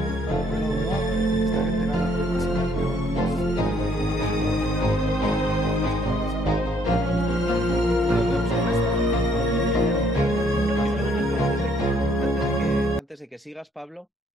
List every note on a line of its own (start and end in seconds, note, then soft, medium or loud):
0.00 0.31 C#2 medium
0.00 0.12 C#3 medium
0.00 0.26 C#3 medium
0.00 0.12 F3 medium
0.00 0.26 F3 medium
0.00 0.28 G#3 medium
0.00 0.26 F4 medium
0.00 0.29 G#4 medium
0.00 0.30 G#4 medium
0.00 0.28 A#4 medium
0.00 0.30 G#6 loud
0.09 0.18 C#2 medium
0.09 0.22 C#4 medium
0.09 0.17 F4 medium
0.09 0.17 C#5 medium
0.27 3.60 F1 medium
0.27 0.38 F1 medium
0.27 3.54 F3 medium
0.27 0.42 F3 loud
0.27 3.58 A3 medium
0.27 1.91 A3 loud
0.27 0.49 A3 medium
0.27 3.55 A3 medium
0.27 3.54 F4 medium
0.27 0.49 F4 medium
0.27 3.58 A4 medium
0.27 1.94 A4 loud
0.27 0.71 A4 medium
0.27 2.71 D#5 medium
0.27 1.94 A6 loud
0.50 0.59 F1 medium
0.50 0.58 F4 medium
0.50 0.63 F4 medium
0.50 0.58 C5 medium
0.71 0.79 F1 medium
0.71 0.80 F1 medium
0.71 0.83 A3 medium
0.71 0.79 C4 medium
0.71 0.79 A4 medium
0.71 1.12 C#5 medium
0.91 1.00 F1 medium
0.91 1.03 F3 loud
0.91 1.10 A3 medium
0.91 1.10 F4 medium
1.11 1.20 F1 medium
1.11 1.24 A3 medium
1.11 1.19 F4 medium
1.11 1.20 C5 medium
1.11 1.94 C5 medium
1.31 1.41 F1 medium
1.31 1.39 C4 medium
1.31 1.45 F4 medium
1.31 1.40 A4 medium
1.52 1.61 F1 medium
1.52 1.65 F3 loud
1.52 1.72 A3 medium
1.52 1.71 F4 medium
1.72 1.82 F1 medium
1.72 1.86 A3 medium
1.72 1.80 F4 medium
1.72 1.80 C5 medium
1.93 2.02 F1 medium
1.93 2.03 F1 medium
1.93 2.06 F3 loud
1.93 2.75 F3 loud
1.93 2.13 A3 medium
1.93 2.12 F4 medium
1.93 2.77 F4 loud
1.93 2.35 A4 medium
1.93 2.76 F6 loud
2.14 2.23 F1 medium
2.14 2.22 F4 medium
2.14 2.27 F4 medium
2.14 2.22 C5 medium
2.34 2.43 F1 medium
2.34 2.44 F1 medium
2.34 2.42 C4 medium
2.34 2.47 C4 medium
2.34 2.43 A4 medium
2.34 2.76 C5 medium
2.56 2.64 F1 medium
2.56 2.68 F3 loud
2.56 2.75 A3 medium
2.56 2.74 F4 medium
2.75 2.84 F1 medium
2.75 2.85 F1 medium
2.75 3.16 C#3 medium
2.75 2.89 A3 medium
2.75 3.17 C#4 loud
2.75 2.83 F4 medium
2.75 3.57 A4 medium
2.75 2.84 C5 medium
2.75 3.16 C#6 loud
3.16 3.25 F1 loud
3.16 3.26 F1 medium
3.16 3.38 C3 medium
3.16 3.30 F3 loud
3.16 3.36 A3 medium
3.16 3.38 C4 medium
3.16 3.36 F4 loud
3.16 3.38 C6 medium
3.37 3.47 F1 medium
3.37 3.58 F3 medium
3.37 3.58 F4 medium
3.37 3.45 F4 medium
3.37 3.51 F4 medium
3.37 3.46 C5 medium
3.37 3.58 F6 loud
3.57 3.66 G#1 loud
3.57 6.89 G#1 medium
3.57 3.67 G#1 loud
3.57 5.21 D#3 loud
3.57 6.71 D#3 loud
3.57 3.77 G#3 loud
3.57 6.87 G#3 loud
3.57 3.71 G#3 loud
3.57 6.83 C4 medium
3.57 6.71 C4 loud
3.57 3.77 D#4 loud
3.57 6.87 D#4 medium
3.57 5.06 D#4 loud
3.57 4.41 G#4 medium
3.57 6.83 C5 medium
3.57 5.22 D#6 loud
3.79 3.88 G#1 medium
3.79 3.87 D#4 medium
3.79 3.91 G#4 medium
3.79 3.87 C5 medium
3.99 4.07 G#1 medium
3.99 4.08 G#1 medium
3.99 4.08 C4 medium
3.99 4.12 C4 medium
3.99 4.08 G#4 medium
4.20 4.29 G#1 medium
4.20 4.39 G#3 loud
4.20 4.33 G#3 loud
4.20 4.39 D#4 medium
4.40 4.49 G#1 medium
4.40 4.53 C4 medium
4.40 4.48 D#4 medium
4.40 4.48 C5 medium
4.40 6.05 C5 loud
4.61 4.70 G#1 medium
4.61 4.69 C4 medium
4.61 4.69 G#4 medium
4.61 4.74 G#4 medium
4.80 4.90 G#1 medium
4.80 4.91 G#1 loud
4.80 5.00 G#3 medium
4.80 4.95 G#3 loud
4.80 7.24 C4 medium
4.80 5.00 D#4 loud
4.80 7.24 C5 medium
5.01 5.11 G#1 medium
5.01 5.15 C4 medium
5.01 5.10 D#4 medium
5.01 5.09 C5 medium
5.21 5.31 G#1 loud
5.21 6.03 D#3 loud
5.21 5.41 G#3 loud
5.21 5.36 G#3 loud
5.21 5.41 D#4 loud
5.21 6.04 D#4 loud
5.21 6.04 D#6 loud
5.43 5.52 G#1 medium
5.43 5.51 D#4 medium
5.43 5.56 G#4 medium
5.43 5.51 C5 medium
5.63 5.72 G#1 medium
5.63 5.71 C4 medium
5.63 5.77 D#4 medium
5.63 5.71 G#4 medium
5.84 5.92 G#1 loud
5.84 6.03 G#3 loud
5.84 5.97 G#3 loud
5.84 6.02 D#4 medium
6.04 6.13 G#1 medium
6.04 6.45 C3 medium
6.04 6.46 C4 medium
6.04 6.18 C4 medium
6.04 6.12 D#4 medium
6.04 6.12 C5 medium
6.04 6.46 D#5 medium
6.04 6.46 C6 medium
6.46 6.54 G#1 loud
6.46 6.55 G#1 loud
6.46 6.65 G#3 loud
6.46 6.59 G#3 medium
6.46 6.64 D#4 loud
6.46 6.87 C5 loud
6.46 8.89 F5 medium
6.65 6.75 G#1 medium
6.65 6.73 D#4 medium
6.65 6.79 G#4 medium
6.65 6.73 C5 medium
6.86 6.95 A#1 loud
6.86 10.18 A#1 medium
6.86 10.16 C#3 medium
6.86 10.12 C#3 loud
6.86 8.47 F3 loud
6.86 10.14 F3 medium
6.86 7.06 A#3 loud
6.86 10.15 A#3 medium
6.86 7.00 A#3 loud
6.86 7.29 C#4 loud
6.86 7.06 F4 loud
6.86 8.47 F4 loud
6.86 10.13 F4 loud
6.86 10.16 A#4 medium
6.86 8.48 F6 loud
7.06 7.16 A#1 medium
7.06 7.14 C#4 medium
7.06 7.20 A#4 medium
7.06 7.14 C#5 medium
7.27 7.36 A#1 medium
7.27 7.37 A#1 medium
7.27 7.35 A#3 medium
7.27 7.41 C#4 medium
7.27 7.36 A#4 medium
7.27 7.70 C5 loud
7.48 7.57 A#1 medium
7.48 7.67 A#3 loud
7.48 7.61 A#3 loud
7.48 7.67 F4 loud
7.68 7.78 A#1 medium
7.68 7.76 C#4 medium
7.68 7.82 C#4 medium
7.68 8.52 A#4 loud
7.68 7.76 C#5 medium
7.88 7.99 A#1 medium
7.88 7.96 A#3 medium
7.88 7.96 A#4 medium
7.88 8.03 A#4 medium
8.09 8.19 A#1 loud
8.09 8.20 A#1 loud
8.09 8.29 A#3 loud
8.09 8.23 A#3 loud
8.09 8.29 F4 loud
8.30 8.40 A#1 medium
8.30 8.38 C#4 medium
8.30 8.44 C#4 medium
8.30 8.38 C#5 medium
8.51 8.60 A#1 loud
8.51 8.70 A#3 medium
8.51 8.64 A#3 loud
8.51 10.16 A#3 loud
8.51 8.70 F4 loud
8.51 10.16 A#4 loud
8.51 8.93 C#5 loud
8.51 10.16 A#6 loud
8.72 8.81 A#1 medium
8.72 8.80 C#4 medium
8.72 8.85 A#4 medium
8.72 8.80 C#5 medium
8.92 9.01 A#1 medium
8.92 9.02 A#1 medium
8.92 9.00 A#3 medium
8.92 9.05 F4 medium
8.92 9.00 A#4 medium
8.92 9.34 D#5 medium
9.12 9.22 A#1 loud
9.12 9.32 A#3 loud
9.12 9.26 A#3 loud
9.12 9.32 F4 medium
9.33 9.42 A#1 medium
9.33 9.43 A#1 medium
9.33 9.46 C#4 medium
9.33 9.42 C#4 medium
9.33 9.42 C#5 medium
9.33 9.75 C#5 loud
9.75 9.83 A#1 loud
9.75 9.87 A#3 loud
9.75 9.94 A#3 loud
9.75 12.18 D#4 medium
9.75 9.94 F4 loud
9.75 10.16 C5 medium
9.75 12.18 D#5 medium
9.94 10.04 A#1 medium
9.94 10.02 C#4 medium
9.94 10.08 A#4 medium
9.94 10.02 C#5 loud
10.15 10.24 C#2 loud
10.15 12.99 C#2 medium
10.15 10.24 C#2 loud
10.15 10.28 C#3 loud
10.15 12.99 C#3 loud
10.15 12.99 F3 medium
10.15 10.35 G#3 loud
10.15 12.99 G#3 medium
10.15 10.96 G#3 loud
10.15 12.99 C#4 loud
10.15 12.99 F4 loud
10.15 10.35 F4 loud
10.15 10.96 G#4 loud
10.15 12.99 C#5 loud
10.15 10.98 C#5 loud
10.15 10.97 G#6 loud
10.36 10.45 C#2 medium
10.36 10.49 C#4 medium
10.36 10.44 F4 medium
10.36 10.44 C#5 medium
10.55 10.65 C#2 medium
10.55 10.69 F3 medium
10.55 10.63 C#4 medium
10.55 10.64 G#4 medium
10.76 10.86 C#2 medium
10.76 10.90 C#3 loud
10.76 10.96 G#3 loud
10.76 10.95 F4 medium
10.96 11.07 C#2 medium
10.96 11.10 F3 medium
10.96 11.58 G#3 loud
10.96 11.04 F4 medium
10.96 11.59 G#4 loud
10.96 11.79 A#4 loud
10.96 11.04 C#5 medium
10.96 11.58 G#6 loud
11.17 11.28 C#2 medium
11.17 11.25 C#4 medium
11.17 11.31 C#4 medium
11.17 11.25 G#4 medium
11.38 11.47 C#2 loud
11.38 11.48 C#2 loud
11.38 11.51 C#3 loud
11.38 11.58 G#3 loud
11.38 11.58 F4 loud
11.59 11.68 C#2 medium
11.59 11.72 F3 medium
11.59 11.80 A#3 medium
11.59 11.67 F4 medium
11.59 11.80 A#4 loud
11.59 11.67 C#5 medium
11.59 11.81 A#6 loud
11.79 11.89 C#2 loud
11.79 11.90 C#2 loud
11.79 11.92 C#3 loud
11.79 11.99 G#3 loud
11.79 12.99 G#3 loud
11.79 11.98 F4 loud
11.79 12.22 G#4 medium
11.79 12.99 G#4 loud
11.79 12.99 G#6 loud
12.00 12.09 C#2 medium
12.00 12.13 C#4 medium
12.00 12.08 F4 medium
12.00 12.08 C#5 medium
12.20 12.30 C#2 medium
12.20 12.31 C#2 medium
12.20 12.34 G#3 medium
12.20 12.28 C#4 medium
12.20 12.99 C#4 medium
12.20 12.28 G#4 medium
12.20 12.99 C#5 medium
12.40 12.51 C#2 loud
12.40 12.55 C#3 loud
12.40 12.60 G#3 medium
12.40 12.60 F4 loud
12.61 12.71 C#2 medium
12.61 12.75 F3 medium
12.61 12.69 F4 medium
12.61 12.69 C#5 medium